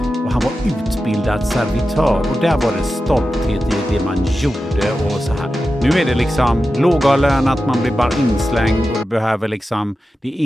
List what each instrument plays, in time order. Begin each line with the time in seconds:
Already playing: tine electric piano E3 B3 D#4 G#4, bass clarinet B3
0.04 closed hi-hat
0.14 closed hi-hat
0.31 analog synth bass E1, kick, closed hi-hat
0.41 analog synth bass F#1, tine electric piano E3 B3 D#4 B4, snare, clap, closed hi-hat
0.58 analog synth bass F#1, closed hi-hat
0.69 bass clarinet A3, closed hi-hat
0.86 analog synth bass E1, kick, closed hi-hat
0.96 tine electric piano E3 B3 D#4 G#4, bass clarinet G#3, closed hi-hat
1.14 closed hi-hat
1.24 analog synth bass E1, kick, closed hi-hat
1.41 analog synth bass E1, kick, closed hi-hat
1.51 analog synth bass G#1, tine electric piano E3 B3 D#4 G#4, snare, clap, closed hi-hat
1.68 analog synth bass G#1, closed hi-hat
1.79 kick, closed hi-hat
1.96 analog synth bass F#1, closed hi-hat
2.06 analog synth bass E1, tine electric piano E3 B3 D#4 G4, closed hi-hat
2.14 tine electric piano G#4
2.24 snare, closed hi-hat
2.34 closed hi-hat
2.51 analog synth bass E1, kick, closed hi-hat
2.61 analog synth bass F#1, tine electric piano E3 B3 D#4 G#4, snare, clap, closed hi-hat
2.79 analog synth bass F#1, closed hi-hat
2.90 closed hi-hat
3.06 analog synth bass E1, kick, closed hi-hat
3.16 tine electric piano E3 B3 D#4 G#4, kick, closed hi-hat
3.33 analog synth bass F#1, snare, closed hi-hat
3.44 analog synth bass E1, tine electric piano E5, kick, closed hi-hat
3.61 analog synth bass E1, tine electric piano G#5, kick, closed hi-hat
3.71 tine electric piano E3 B3 D#4 F#4 B5, snare, clap, closed hi-hat
3.89 analog synth bass E2, kick, closed hi-hat
3.99 closed hi-hat
4.16 analog synth bass B1, closed hi-hat
4.27 analog synth bass C#2, kick, closed hi-hat, crash
4.44 closed hi-hat
4.54 tine electric piano E3 G#3 C#4 G#4, closed hi-hat
4.71 analog synth bass C#2, kick, closed hi-hat
4.82 analog synth bass E2, bass clarinet C#3, snare, clap, closed hi-hat
4.99 analog synth bass E2, closed hi-hat
5.10 open hi-hat
5.26 analog synth bass C#2, kick, closed hi-hat
5.36 bass clarinet C#3, tine electric piano E3 G#3 C#4 G#4, closed hi-hat
5.54 snare, closed hi-hat
5.64 analog synth bass C#2, kick, closed hi-hat
5.81 analog synth bass C#2, tine electric piano E3 G#3 C#4 G#4, closed hi-hat
5.92 analog synth bass E2, bass clarinet D#3, snare, clap, closed hi-hat
6.09 analog synth bass E2, closed hi-hat
6.19 bass clarinet D#3, tine electric piano E3 G#3 C#4 G#4, kick, open hi-hat
6.36 analog synth bass B1, closed hi-hat
6.47 analog synth bass C#2, bass clarinet C#3, kick, closed hi-hat
6.64 closed hi-hat
6.74 tine electric piano E3 G#3 C#4 F#4, closed hi-hat
6.82 tine electric piano G#4
6.91 analog synth bass B1, closed hi-hat
7.02 analog synth bass C#2, bass clarinet A2, snare, clap, closed hi-hat
7.19 analog synth bass C#2, closed hi-hat
7.30 bass clarinet G#2, kick, open hi-hat
7.46 analog synth bass B1, kick, closed hi-hat
7.56 tine electric piano E3 G#3 C#4 G#4, closed hi-hat
7.74 snare, closed hi-hat
7.85 analog synth bass C#2, closed hi-hat
8.01 analog synth bass C#2, tine electric piano E3 G#3 C#4 G#4, closed hi-hat
8.11 analog synth bass B1, snare, clap, closed hi-hat
8.29 analog synth bass B1, closed hi-hat
8.39 tine electric piano E3 G#3 C#4 G#4, kick, open hi-hat
8.56 analog synth bass B1, closed hi-hat
8.67 analog synth bass C#2, string section G#3 C#4 E4 G#4, kick, closed hi-hat, tambourine
8.84 closed hi-hat
8.94 tine electric piano E3 G#3 C#4 G#4, closed hi-hat, tambourine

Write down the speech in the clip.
och han var utbildad servitör och där var det stolthet i det man gjorde och så här. Nu är det liksom lågavlönat, man blir bara inslängd och det behöver liksom, det är